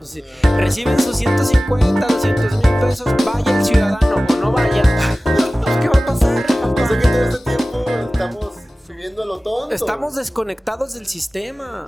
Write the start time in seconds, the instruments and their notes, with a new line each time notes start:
0.43 analog synth bass G1, clean electric guitar C4 F4 A4, tine electric piano D4 F4 A4 C5, kick, closed hi-hat, tambourine
0.70 muted clean electric guitar stroke, closed hi-hat, tambourine
0.85 analog synth bass D2, clean electric guitar C4 F4 C5, tine electric piano D4 F4 A4 C5, closed hi-hat, tambourine
0.99 muted clean electric guitar stroke, snare, clap, tambourine
1.13 analog synth bass G1, muted clean electric guitar stroke, closed hi-hat
1.26 analog synth bass G2, clean electric guitar C4 F4 A4, tine electric piano D4 F4 A4 C5, closed hi-hat, tambourine
1.41 muted clean electric guitar stroke, closed hi-hat
1.53 clean electric guitar C4 F4 A4, kick, closed hi-hat, tambourine
1.68 analog synth bass G1, muted clean electric guitar stroke
1.81 analog synth bass G2, tine electric piano D4 F4 A4 D5, muted clean electric guitar stroke, kick, closed hi-hat, tambourine
1.95 clean electric guitar C4 F4 A4, closed hi-hat
2.08 tine electric piano D4 F4 A4 C5, muted clean electric guitar stroke, snare, clap, tambourine
2.23 analog synth bass G1, clean electric guitar C4 F4 A4
2.36 analog synth bass A1, clean electric guitar C4 F4 A4, closed hi-hat, tambourine
2.51 analog synth bass G#1, muted clean electric guitar stroke, closed hi-hat, tambourine
2.63 analog synth bass G1, clean electric guitar C4 F4 A4, tine electric piano D4 F4 A4 C5, kick, closed hi-hat, tambourine
2.79 closed hi-hat
2.90 muted clean electric guitar stroke, closed hi-hat, tambourine
3.06 analog synth bass C2, clean electric guitar C4 F4 C5, tine electric piano D4 F4 A4 C5, closed hi-hat
3.19 muted clean electric guitar stroke, snare, clap, tambourine
3.33 analog synth bass G1, muted clean electric guitar stroke
3.46 analog synth bass G2, clean electric guitar C4 F4 A4, tine electric piano D4 F4 A4 D5, closed hi-hat, tambourine
3.61 muted clean electric guitar stroke, closed hi-hat
3.73 analog synth bass G2, clean electric guitar C4 F4 A4, kick, closed hi-hat, tambourine
3.88 muted clean electric guitar stroke, closed hi-hat
4.01 tine electric piano D4 F4 A4 D5, muted clean electric guitar stroke, kick, closed hi-hat, tambourine
4.16 analog synth bass C2, clean electric guitar C4 F4 A4, closed hi-hat
4.29 tine electric piano D4 F4 A4 D5, snare, clap, tambourine
4.44 analog synth bass C2, muted clean electric guitar stroke
4.56 analog synth bass A#1, clean electric guitar C4 D#4 G#4, tine electric piano D#4 F4 G#4 C5, closed hi-hat, tambourine
4.71 analog synth bass B1, clean electric guitar C4 D#4 G#4, closed hi-hat, tambourine
4.84 analog synth bass A#1, clean electric guitar C4 D#4 G#4, kick, closed hi-hat, tambourine
4.98 closed hi-hat
5.11 muted clean electric guitar stroke, closed hi-hat, tambourine
5.26 analog synth bass D#2, clean electric guitar C4 D#4 A#4, tine electric piano D#4 F4 G#4 C5, closed hi-hat, tambourine
5.39 muted clean electric guitar stroke, snare, clap, tambourine
5.53 analog synth bass A#1, muted clean electric guitar stroke
5.66 analog synth bass A#2, clean electric guitar C4 D#4 G#4, tine electric piano D#4 F4 G#4 C5, closed hi-hat, tambourine
5.81 muted clean electric guitar stroke, closed hi-hat
5.93 clean electric guitar C4 D#4 G#4, kick, closed hi-hat, tambourine
6.07 analog synth bass A#1, muted clean electric guitar stroke, tambourine
6.20 analog synth bass A#2, tine electric piano D#4 F4 G#4 C5, muted clean electric guitar stroke, kick, closed hi-hat, tambourine
6.36 clean electric guitar C4 D#4 G#4, closed hi-hat, tambourine
6.48 tine electric piano D#4 F4 G#4 C5, muted clean electric guitar stroke, snare, clap, tambourine
6.63 analog synth bass C2, muted clean electric guitar stroke, closed hi-hat
6.76 analog synth bass C2, clean electric guitar C4 D#4 G#4, closed hi-hat, tambourine
6.91 analog synth bass B1, clean electric guitar C4 D#4 G#4, closed hi-hat
7.04 analog synth bass A#1, clean electric guitar C4 D#4 G#4, tine electric piano D#4 F4 G#4 C5, kick, closed hi-hat, tambourine
7.18 closed hi-hat
7.30 muted clean electric guitar stroke, closed hi-hat, tambourine
7.46 analog synth bass C2, clean electric guitar C4 D#4 A#4, tine electric piano D#4 F4 G#4 C5, closed hi-hat
7.59 muted clean electric guitar stroke, snare, clap, tambourine
7.74 analog synth bass A#1, muted clean electric guitar stroke, closed hi-hat
7.86 analog synth bass A#2, clean electric guitar C4 D#4 G#4, tine electric piano D#4 F4 G#4 C5, closed hi-hat, tambourine
8.01 muted clean electric guitar stroke, closed hi-hat
8.14 analog synth bass A#2, clean electric guitar C4 D#4 G#4, kick, closed hi-hat, tambourine
8.29 muted clean electric guitar stroke
8.41 tine electric piano D#4 F4 G#4 C5, muted clean electric guitar stroke, kick, closed hi-hat, tambourine
8.56 analog synth bass F2, clean electric guitar C4 D#4 G#4, closed hi-hat, tambourine
8.68 tine electric piano D#4 F4 G#4 C5, muted clean electric guitar stroke, clap, tambourine
8.83 analog synth bass F2, muted clean electric guitar stroke, clap
8.96 analog synth bass C2, clean electric guitar C4 D#4 G#4, clap, tambourine
9.11 analog synth bass B1, clean electric guitar C4 D#4 G#4, clap, tambourine